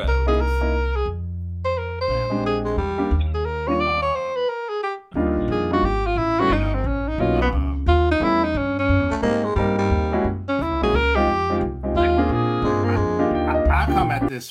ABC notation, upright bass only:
X:1
M:3/4
L:1/8
Q:"Swing" 1/4=176
K:Eb
V:1 name="Upright bass" clef=bass
C,,6 | F,,6 | B,,,4 _F,,2 | E,,6 |
z6 | (3E,, D,, B,,, F,,2 A,,,2 | =A,,,2 G,,,2 A,,,2 | =B,,,2 ^C,,2 ^D,,2 |
=E,,2 G,,2 (3_G,, E,, ^C,, | A,,2 G,,2 E,,2 | _G,,2 (3E,, _D,, B,,, D,,2 | F,,2 C,,2 E,,2 |
B,,2 G,,2 F,,2 | E,,2 D,,2 B,,,2 |]